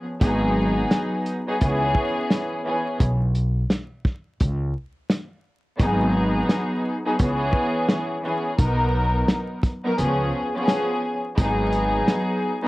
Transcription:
0.21 upright bass G#1, string section F#3 B3 D#4 G#4, kick, closed hi-hat
0.91 snare, closed hi-hat
1.26 closed hi-hat
1.46 string section F#3 B3 D#4 G#4
1.61 upright bass C#2, string section E3 B3 C#4 G#4, kick, closed hi-hat
1.95 kick
2.30 snare, closed hi-hat
2.65 string section E3 B3 C#4 G#4
3.00 upright bass B1, kick, closed hi-hat
3.35 closed hi-hat
3.70 snare, closed hi-hat
4.05 kick, snare
4.40 upright bass C#2, kick, closed hi-hat
5.10 snare, closed hi-hat
5.79 upright bass G#1, string section F#3 B3 D#4 G#4, kick, closed hi-hat
6.49 snare, closed hi-hat
7.05 string section F#3 B3 D#4 G#4
7.19 upright bass C#2, string section E3 B3 C#4 G#4, kick, closed hi-hat
7.53 kick
7.89 snare, closed hi-hat
8.23 string section E3 B3 C#4 G#4
8.58 upright bass B1, string section F#3 B3 D#4 A#4, kick, closed hi-hat
9.28 snare, closed hi-hat
9.63 kick, snare, closed hi-hat
9.84 string section F#3 B3 D#4 A#4
9.97 upright bass C#2, string section F3 B3 C#4 G#4, closed hi-hat
10.54 string section F3 B3 C#4 G#4
10.68 snare, closed hi-hat
11.38 upright bass G#1, string section F#3 B3 D#4 G#4, kick, closed hi-hat
11.72 closed hi-hat
12.07 snare, closed hi-hat
12.63 string section F#3 B3 D#4 G#4

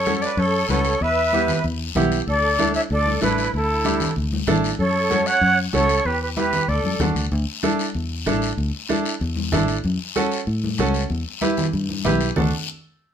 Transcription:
Already playing: fingered electric bass F#2, accordion A4, flute C#5
0.06 upright piano C#4 F#4 A4, high conga, short guiro
0.22 accordion B4, flute D5, short guiro
0.37 fingered electric bass F#2, accordion A4, flute C#5, long guiro
0.69 fingered electric bass C#2, upright piano C#4 F#4 B4, accordion A4, flute C#5, high conga, short guiro
0.85 short guiro
1.00 fingered electric bass E2, accordion B4, flute E5, long guiro
1.32 upright piano B3 E4 G4, high conga, short guiro
1.48 low conga, short guiro
1.64 fingered electric bass E2, long guiro
1.95 fingered electric bass B1, upright piano B3 E4 G4, high conga, low conga, short guiro
2.12 short guiro
2.27 fingered electric bass D2, accordion A4, flute D5, long guiro
2.59 upright piano D4 E4 A4, high conga, short guiro
2.74 accordion C#5, flute E5, short guiro
2.90 fingered electric bass D2, accordion A4, flute D5, long guiro
3.06 high conga
3.21 fingered electric bass A1, upright piano D4 E4 A4, accordion E4, flute B4, high conga, short guiro
3.38 short guiro
3.53 fingered electric bass D2, accordion E4, flute A4, long guiro
3.84 upright piano D4 E4 G4, high conga, short guiro
4.00 low conga, short guiro
4.16 fingered electric bass D2, long guiro
4.33 high conga
4.47 fingered electric bass A1, upright piano D4 E4 A4, high conga, low conga, short guiro
4.64 short guiro
4.79 fingered electric bass F#2, accordion A4, flute C#5, long guiro
5.10 upright piano C#4 F#4 A4, high conga, short guiro
5.26 accordion C#5, flute F#5, short guiro
5.41 fingered electric bass F#2, long guiro
5.73 fingered electric bass C#2, upright piano C#4 F#4 A4, accordion A4, flute C#5, high conga, short guiro
5.89 short guiro
6.05 fingered electric bass E2, accordion G4, flute B4, long guiro
6.22 accordion G4, flute B4
6.36 upright piano E4 G4 B4, accordion G4, flute B4, high conga, short guiro
6.53 low conga, short guiro
6.68 fingered electric bass D2, accordion A4, flute D5, long guiro
6.84 fingered electric bass F#2, high conga
7.00 fingered electric bass E2, upright piano D4 F#4 A4, high conga, low conga, short guiro
7.15 fingered electric bass D2, short guiro
7.32 fingered electric bass D2, long guiro
7.63 upright piano D4 E4 A4, high conga, short guiro
7.79 short guiro
7.95 fingered electric bass E2, long guiro
8.26 fingered electric bass A1, upright piano D4 E4 A4, high conga, short guiro
8.42 short guiro
8.57 fingered electric bass D2, long guiro
8.89 upright piano D4 E4 A4, high conga, short guiro
9.05 short guiro
9.21 fingered electric bass E2, long guiro
9.36 high conga
9.52 fingered electric bass A1, upright piano D4 E4 A4, high conga, low conga, short guiro
9.68 short guiro
9.84 fingered electric bass F#2, long guiro
10.16 upright piano C#4 F#4 A4, high conga, short guiro
10.32 short guiro
10.47 fingered electric bass A2, long guiro
10.64 high conga
10.78 fingered electric bass C#2, upright piano C#4 F#4 A4, high conga, short guiro
10.94 short guiro
11.10 fingered electric bass E2, long guiro
11.41 upright piano E4 G4 B4, high conga, short guiro
11.57 low conga, short guiro
11.73 fingered electric bass G2, long guiro
11.89 high conga
12.05 fingered electric bass B1, upright piano E4 G4 B4, high conga, low conga, short guiro
12.21 short guiro
12.36 fingered electric bass D2, upright piano D4 F#4 A4, low conga, long guiro

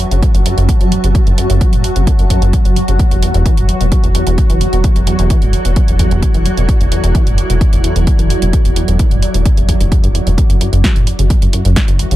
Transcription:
Already playing: synth drone F#3 F#4, ambient pad F#4 B4 E5 A5
0.11 sub bass F#1, acid bass C#3, closed hi-hat
0.23 acid bass F#2, kick, closed hi-hat
0.34 sub bass F#1, acid bass F#2, closed hi-hat
0.46 acid bass F#2, open hi-hat
0.57 sub bass F#1, acid bass F#2, closed hi-hat
0.69 acid bass C#3, kick, closed hi-hat
0.81 sub bass F#1, acid bass F#3, closed hi-hat
0.92 acid bass E2, open hi-hat
1.04 sub bass F#1, acid bass C#3, closed hi-hat
1.15 acid bass F#2, kick, closed hi-hat
1.27 sub bass F#1, acid bass F#2, closed hi-hat
1.38 acid bass F#2, open hi-hat
1.50 sub bass F#1, acid bass F#2, closed hi-hat
1.61 acid bass F#3, kick, closed hi-hat
1.73 sub bass F#1, acid bass A2, closed hi-hat
1.84 acid bass E2, open hi-hat
1.96 sub bass F#1, acid bass C#3, closed hi-hat
2.07 acid bass F#2, kick, closed hi-hat
2.19 sub bass F#1, acid bass F#2, closed hi-hat
2.30 acid bass F#2, kick, open hi-hat
2.42 sub bass F#1, acid bass F#2, closed hi-hat
2.53 acid bass C#3, kick, closed hi-hat
2.65 sub bass F#1, acid bass F#3, closed hi-hat
2.76 acid bass E2, open hi-hat
2.88 sub bass F#1, acid bass C#3, closed hi-hat
2.99 acid bass E2, ambient pad E4, kick, closed hi-hat
3.11 sub bass E1, acid bass E2, closed hi-hat
3.23 acid bass E2, ambient pad D5, open hi-hat
3.34 sub bass E1, acid bass E2, closed hi-hat
3.46 acid bass E3, kick, closed hi-hat
3.51 ambient pad A4
3.57 sub bass E1, acid bass G2, closed hi-hat
3.69 acid bass D2, open hi-hat
3.81 sub bass E1, acid bass B2, closed hi-hat
3.92 acid bass E2, kick, closed hi-hat
4.04 sub bass E1, acid bass E2, closed hi-hat
4.15 acid bass E2, open hi-hat
4.27 sub bass E1, acid bass E2, closed hi-hat
4.38 acid bass B2, kick, closed hi-hat
4.50 sub bass E1, acid bass E3, closed hi-hat
4.61 acid bass D2, open hi-hat
4.73 sub bass E1, acid bass B2, closed hi-hat
4.84 acid bass E2, kick, closed hi-hat
4.96 sub bass E1, acid bass E2, closed hi-hat
5.07 acid bass E2, open hi-hat
5.19 sub bass E1, acid bass E2, closed hi-hat
5.30 acid bass E3, kick, closed hi-hat
5.42 sub bass E1, acid bass G2, closed hi-hat
5.53 acid bass D2, open hi-hat
5.65 sub bass E1, acid bass B2, closed hi-hat
5.76 acid bass E2, kick, closed hi-hat
5.88 sub bass E1, acid bass E2, closed hi-hat
5.99 acid bass E2, kick, open hi-hat
6.11 sub bass E1, acid bass E2, closed hi-hat
6.22 acid bass B2, kick, closed hi-hat
6.34 sub bass E1, acid bass E3, closed hi-hat
6.46 acid bass D2, open hi-hat
6.57 sub bass E1, acid bass B2, closed hi-hat
6.69 acid bass E2, kick, closed hi-hat
6.80 sub bass E1, acid bass E2, closed hi-hat
6.92 acid bass E2, open hi-hat
7.03 sub bass E1, acid bass E2, closed hi-hat
7.15 acid bass E3, kick, closed hi-hat
7.27 sub bass E1, acid bass G2, closed hi-hat
7.38 acid bass D2, open hi-hat
7.50 sub bass E1, acid bass B2, closed hi-hat
7.61 acid bass E2, kick, closed hi-hat
7.73 sub bass E1, acid bass E2, closed hi-hat
7.84 acid bass E2, open hi-hat
7.96 sub bass E1, acid bass E2, closed hi-hat
8.07 acid bass B2, kick, closed hi-hat
8.19 sub bass E1, acid bass E3, closed hi-hat
8.30 acid bass D2, open hi-hat
8.42 sub bass E1, acid bass B2, closed hi-hat
8.53 acid bass E2, kick, closed hi-hat
8.65 sub bass E1, acid bass E2, closed hi-hat
8.76 acid bass E2, open hi-hat
8.88 sub bass E1, acid bass E2, closed hi-hat
8.99 acid bass E3, kick, closed hi-hat
9.11 sub bass E1, acid bass G2, closed hi-hat
9.22 acid bass D2, open hi-hat
9.34 sub bass E1, acid bass B2, closed hi-hat
9.46 acid bass E2, kick, closed hi-hat
9.57 sub bass E1, acid bass E2, closed hi-hat
9.69 acid bass E2, kick, open hi-hat
9.80 sub bass E1, acid bass G2, closed hi-hat
9.92 acid bass E2, kick, closed hi-hat
10.03 sub bass E1, acid bass G2, closed hi-hat
10.15 acid bass E2, open hi-hat
10.27 sub bass E1, acid bass E2, closed hi-hat
10.38 acid bass F#2, synth drone F#3 F#4, ambient pad F#4, kick, closed hi-hat
10.50 sub bass F#1, acid bass F#2, closed hi-hat
10.61 acid bass F#2, open hi-hat
10.73 sub bass F#1, acid bass F#2, ambient pad E5, closed hi-hat
10.84 acid bass F#3, kick, snare, closed hi-hat
10.91 ambient pad B4
10.96 sub bass F#1, acid bass A2, closed hi-hat
11.00 ambient pad A5
11.07 acid bass E2, open hi-hat
11.19 sub bass F#1, acid bass C#3, closed hi-hat
11.30 acid bass F#2, kick, closed hi-hat
11.42 sub bass F#1, acid bass F#2, closed hi-hat
11.53 acid bass F#2, open hi-hat
11.65 sub bass F#1, acid bass F#2, closed hi-hat
11.76 acid bass C#3, kick, snare, closed hi-hat
11.88 sub bass F#1, acid bass F#1, closed hi-hat
11.99 acid bass E2, open hi-hat
12.11 sub bass F#1, acid bass C#3, closed hi-hat

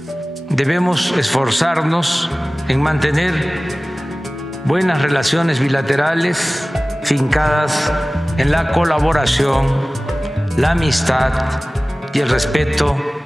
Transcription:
Already playing: fingered electric bass E2, ambient pad E3 B3 F#4 G#4
0.01 cabasa
0.04 cabasa
0.07 felt piano D5, cabasa
0.09 cabasa
0.23 cabasa
0.36 cabasa
0.50 cabasa
0.64 cabasa
0.79 cabasa
0.93 cabasa
1.06 cabasa
1.20 cabasa
1.34 cabasa
1.47 cabasa
1.50 cabasa
1.52 cabasa
1.55 cabasa
1.57 cabasa
1.59 cabasa
1.62 cabasa
1.75 cabasa
1.90 cabasa
2.03 cabasa
2.17 cabasa
2.30 fingered electric bass D2, kora C#3, cabasa
2.44 kora F#3, cabasa
2.49 ambient pad A3
2.58 kora C#3, cabasa
2.72 kora C#4, cabasa
2.86 kora C#3, cabasa
3.00 kora F#3, cabasa
3.08 ambient pad E4
3.14 kora C#3, cabasa
3.28 kora F#3, cabasa
3.42 kora C#3, cabasa
3.55 kora C#4, cabasa
3.69 kora C#3, cabasa
3.83 kora F#3, cabasa
3.97 kora C#3, cabasa
4.11 kora F#3, cabasa
4.25 kora C#3, cabasa
4.38 kora C#4, cabasa
4.53 kora C#3, cabasa
4.67 kora F#3, cabasa
4.81 kora C#3, cabasa
4.95 kora F#3, cabasa
5.08 kora C#3, cabasa
5.22 kora C#4, cabasa
5.32 cabasa
5.36 kora C#3
5.41 cabasa
5.43 cabasa
5.50 kora F#3
5.63 kora C#3, cabasa
5.77 kora F#3, cabasa
5.91 kora C#3, cabasa
6.05 kora C#3, cabasa
6.19 kora F#3, cabasa
6.33 kora D4
6.47 kora C#3, cabasa
6.55 cabasa
6.61 kora A3
6.74 kora D3, felt piano E5, kick, cabasa
6.88 kora G#3, open hi-hat, cabasa
7.02 kora D3
7.16 kora B3, open hi-hat, cabasa
7.30 kora D3, kick, cabasa
7.44 kora D4, mid tom, cabasa
7.57 kora D3
7.71 kora G#3, open hi-hat, cabasa
7.85 kora D3, felt piano D5, kick, snare, cabasa
7.99 kora B3, cabasa
8.13 fingered electric bass E2, kora D3
8.27 kora D4, mid tom, open hi-hat, cabasa
8.41 kora D3, kick, cabasa
8.48 cabasa
8.52 kora G#3, cabasa
8.57 open hi-hat, cabasa
8.69 fingered electric bass E2, kora D3, felt piano C#5
8.83 kora B3, open hi-hat, cabasa
8.97 kora D3, kick, cabasa
9.10 kora D4, mid tom, open hi-hat, cabasa
9.24 fingered electric bass B1, kora D3
9.38 kora G#3, open hi-hat, cabasa
9.44 open hi-hat
9.48 kora D3, felt piano B4, open hi-hat
9.53 kick, open hi-hat, cabasa
9.58 open hi-hat
9.63 kora B3, open hi-hat
9.67 cabasa
9.81 kora D3
9.94 kora D4, mid tom, open hi-hat, cabasa
10.06 kora D3, felt piano D5, kick, snare, cabasa
10.22 kora G#3, cabasa
10.36 fingered electric bass G#2, kora D3
10.50 fingered electric bass E2, kora B3, open hi-hat, cabasa
10.54 open hi-hat
10.58 open hi-hat
10.61 kora D3, kick, open hi-hat, cabasa
10.78 kora D4, mid tom, open hi-hat, cabasa
10.92 kora D3
11.05 kora G#3, open hi-hat, cabasa
11.19 fingered electric bass D2, kora C#3, felt piano E5, kick, cabasa
11.33 kora A3, open hi-hat, cabasa
11.47 kora C#3
11.61 kora C#4, open hi-hat, cabasa
11.75 kora C#3, kick, cabasa
11.88 kora F#3, cabasa
12.02 kora C#3
12.16 kora A3, open hi-hat, cabasa
12.31 kora C#3, felt piano D5, kick, snare, cabasa
12.44 kora C#4, mid tom, cabasa
12.58 fingered electric bass D2, kora C#3
12.72 kora F#3, open hi-hat, cabasa
12.85 kora C#3, kick, cabasa

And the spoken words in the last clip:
debemos esforzarnos en mantener buenas relaciones bilaterales fincadas en la colaboración, la amistad y el respeto